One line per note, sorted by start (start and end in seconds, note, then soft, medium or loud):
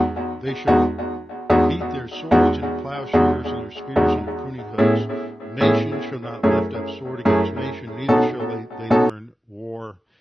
0.67 0.81 E2 medium
0.67 0.81 G#3 medium
0.67 0.81 B3 medium
0.67 0.81 D#4 medium
0.67 0.81 F#4 loud
1.50 1.63 E2 medium
1.50 1.63 G#3 medium
1.50 1.63 B3 medium
1.50 1.63 D#4 medium
1.50 1.63 F#4 loud
2.31 2.45 E2 loud
2.31 2.45 G#3 medium
2.31 2.45 B3 medium
2.31 2.46 D#4 medium
2.31 2.45 F#4 loud
3.13 3.27 E2 medium
3.13 3.27 G#3 medium
3.13 3.28 B3 medium
3.13 3.28 D#4 medium
3.13 3.28 F#4 medium
3.96 4.10 E2 medium
3.96 4.10 G#3 medium
3.96 4.10 B3 medium
3.96 4.10 D#4 medium
3.96 4.10 F#4 medium
4.18 4.26 D#4 soft
4.18 4.26 F#4 soft
4.78 4.92 A2 medium
4.78 4.92 B3 medium
4.78 4.92 C#4 medium
4.78 4.92 E4 medium
4.78 4.92 G#4 medium
5.00 5.08 E4 soft
5.00 5.08 G#4 soft
5.61 5.74 A2 medium
5.61 5.75 B3 medium
5.61 5.75 C#4 medium
5.61 5.75 E4 medium
5.61 5.75 G#4 loud
5.81 5.90 E4 soft
5.81 5.90 G#4 soft
6.43 6.57 F#2 medium
6.43 6.57 A3 medium
6.43 6.57 C#4 medium
6.43 6.57 E4 medium
6.43 6.57 G#4 medium
7.25 7.39 F#2 medium
7.25 7.39 A3 medium
7.25 7.39 C#4 medium
7.25 7.39 E4 medium
7.25 7.39 G#4 loud
8.08 8.22 B2 medium
8.08 8.22 C#4 medium
8.08 8.22 D#4 medium
8.08 8.22 F#4 medium
8.08 8.22 A4 medium
8.30 8.38 F#4 soft
8.30 8.38 A4 soft
8.90 9.04 B2 medium
8.90 9.04 C#4 medium
8.90 9.04 D#4 medium
8.90 9.04 F#4 medium
8.90 9.04 A4 loud